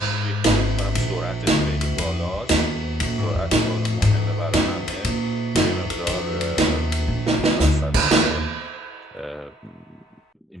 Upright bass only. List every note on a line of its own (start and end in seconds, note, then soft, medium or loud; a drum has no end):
0.00 0.43 G#2 medium
0.44 0.94 G#1 medium
0.95 1.45 A#1 medium
1.46 1.96 D2 medium
1.98 2.29 F2 medium
2.32 muted upright bass stroke soft
2.50 2.99 D#2 medium
3.01 3.18 A#2 medium
3.18 3.34 G#2 medium
3.34 3.50 F2 medium
3.51 4.01 A2 loud
4.02 4.52 G#2 medium
4.54 4.85 F#2 loud
4.87 muted upright bass stroke soft
5.04 5.54 A#2 medium
5.55 5.87 F#2 loud
5.90 muted upright bass stroke soft
6.07 6.56 F2 medium
6.57 7.07 D#2 medium
7.08 7.40 A#1 medium
7.42 muted upright bass stroke soft
7.59 8.09 D2 medium
8.11 8.43 D#2 medium